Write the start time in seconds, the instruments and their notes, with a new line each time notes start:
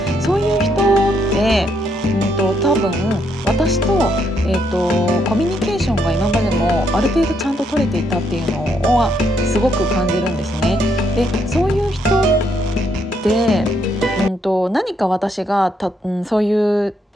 Already playing: steel-string acoustic guitar G3 B3 E4
0.06 upright bass F1, cuban tres A4, high conga, low conga, short guiro, claves
0.25 muted steel-string acoustic guitar stroke, high bongo, high conga, low conga, long guiro
0.42 cuban tres D#4, high conga
0.60 upright bass G1, steel-string acoustic guitar D#3 A3 C4 F4, high bongo, low bongo, high conga, short guiro, claves
0.78 steel-string acoustic guitar D#3 A3 C4 F4, cuban tres G3, high conga, short guiro
0.96 steel-string acoustic guitar G3 B3 E4, cuban tres G3, high bongo, high conga, long guiro
1.14 high bongo, high conga
1.32 steel-string acoustic guitar G3 B3 E4, cuban tres B3, high bongo, high conga, short guiro, claves
1.50 upright bass D2, cuban tres G4, high bongo, high conga, short guiro
1.67 muted steel-string acoustic guitar stroke, high bongo, high conga, long guiro, claves
1.85 cuban tres D4, high conga
2.03 upright bass G1, steel-string acoustic guitar D3 G3 C4 G4, low bongo, high conga, short guiro
2.21 steel-string acoustic guitar G3 C4 G4, cuban tres G4, low bongo, high conga, short guiro
2.39 steel-string acoustic guitar G3 B3 E4, cuban tres G4, high bongo, high conga, long guiro, claves
2.58 high conga
2.75 steel-string acoustic guitar G3 B3 E4, cuban tres A4, high bongo, high conga, short guiro
2.93 upright bass F1, cuban tres B4, high conga, low conga, short guiro, claves
3.11 muted steel-string acoustic guitar stroke, high bongo, high conga, long guiro
3.30 high conga
3.47 upright bass G1, steel-string acoustic guitar D#3 A3 C4 F4, cuban tres C5, high bongo, low bongo, high conga, short guiro, claves
3.65 steel-string acoustic guitar D#3 A3 C4 F4, high conga, short guiro
3.82 steel-string acoustic guitar G3 B3 E4, cuban tres D5, high bongo, long guiro
4.00 cuban tres E5, high bongo, high conga
4.18 steel-string acoustic guitar G3 B3 E4, high bongo, high conga, short guiro, claves
4.36 upright bass D2, high bongo, high conga, short guiro
4.54 cuban tres B4, muted steel-string acoustic guitar stroke, high bongo, high conga, long guiro, claves
4.72 high bongo, high conga
4.90 upright bass G1, steel-string acoustic guitar D3 G3 C4 G4, cuban tres C5, high bongo, low bongo, high conga, short guiro
5.08 steel-string acoustic guitar G3 C4 G4, cuban tres D5, high conga, short guiro
5.26 steel-string acoustic guitar G3 B3 E4, high bongo, high conga, long guiro, claves
5.44 high conga
5.62 steel-string acoustic guitar G3 B3 E4, high bongo, high conga, short guiro
5.80 upright bass F1, high conga, low conga, short guiro, claves
5.98 cuban tres D5, muted steel-string acoustic guitar stroke, high bongo, high conga, long guiro
6.16 high conga
6.33 upright bass G1, steel-string acoustic guitar D#3 A3 C4 F4, cuban tres C5, high bongo, low bongo, high conga, short guiro, claves
6.51 steel-string acoustic guitar D#3 A3 C4 F4, cuban tres B4, high conga, short guiro
6.69 steel-string acoustic guitar G3 B3 E4, high bongo, high conga, long guiro
6.87 cuban tres D5, high bongo, high conga
7.05 steel-string acoustic guitar G3 B3 E4, high bongo, high conga, short guiro, claves
7.23 upright bass D2, cuban tres B4, high bongo, high conga, short guiro
7.41 muted steel-string acoustic guitar stroke, high bongo, high conga, long guiro, claves
7.59 high bongo, high conga
7.76 upright bass G1, steel-string acoustic guitar D3 G3 C4 G4, high bongo, low bongo, high conga, short guiro
7.94 steel-string acoustic guitar G3 C4 G4, high conga, short guiro
8.11 steel-string acoustic guitar G3 B3 E4, high bongo, high conga, long guiro, claves
8.31 high conga
8.47 steel-string acoustic guitar G3 B3 E4, high bongo, high conga, short guiro
8.66 upright bass F1, high conga, low conga, short guiro, claves
8.83 cuban tres D5, muted steel-string acoustic guitar stroke, high bongo, high conga, long guiro
9.02 high conga
9.20 upright bass G1, steel-string acoustic guitar D#3 A3 C4 F4, cuban tres C5, high bongo, low bongo, high conga, short guiro, claves
9.37 steel-string acoustic guitar D#3 A3 C4 F4, cuban tres B4, high conga, short guiro
9.54 steel-string acoustic guitar G3 B3 E4, high bongo, long guiro
9.73 cuban tres D5, high bongo, high conga
9.90 steel-string acoustic guitar G3 B3 E4, high bongo, high conga, short guiro, claves
10.09 upright bass D2, cuban tres B4, high bongo, high conga, short guiro
10.26 muted steel-string acoustic guitar stroke, high bongo, high conga, long guiro, claves
10.44 high bongo, high conga
10.62 upright bass G1, steel-string acoustic guitar D3 G3 C4 G4, cuban tres E5, high bongo, low bongo, high conga, short guiro
10.80 steel-string acoustic guitar G3 C4 G4, cuban tres D5, high conga, short guiro
10.98 steel-string acoustic guitar G3 B3 E4, high bongo, high conga, long guiro, claves
11.17 high conga
11.34 steel-string acoustic guitar G3 B3 E4, high bongo, high conga, short guiro
11.52 upright bass F1, high conga, low conga, short guiro, claves
11.70 muted steel-string acoustic guitar stroke, high bongo, high conga, low conga, long guiro
11.88 high conga
12.05 upright bass G1, steel-string acoustic guitar D#3 A3 C4 F4, cuban tres F5, high bongo, low bongo, high conga, short guiro, claves
12.23 steel-string acoustic guitar D#3 A3 C4 F4, cuban tres D#5, high conga, short guiro
12.41 steel-string acoustic guitar G3 B3 E4, high bongo, high conga, long guiro
12.58 high bongo, high conga
12.76 steel-string acoustic guitar G3 B3 E4, high bongo, high conga, short guiro, claves
12.94 upright bass D2, high bongo, high conga, short guiro
13.12 cuban tres B4, muted steel-string acoustic guitar stroke, high bongo, high conga, long guiro, claves
13.30 cuban tres C5, high bongo, high conga
13.47 upright bass G1, steel-string acoustic guitar D3 G3 C4 G4, high bongo, high conga, short guiro
13.66 steel-string acoustic guitar G3 C4 G4, low bongo, high conga, short guiro
13.83 steel-string acoustic guitar G3 B3 E4, cowbell, long guiro, claves
14.01 steel-string acoustic guitar B3 E4, cuban tres D4, violin section G4, nylon-string guitar B4
14.19 steel-string acoustic guitar G3 B3 E4, cowbell, high conga, short guiro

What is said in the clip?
そういう人って、うんと、多分私と,、えー、とコミュニケーションが今までもある程度ちゃんと取れていたっていうのはすごく感じるんですね。でそういう人、うんと、何か私がた、うん、そういう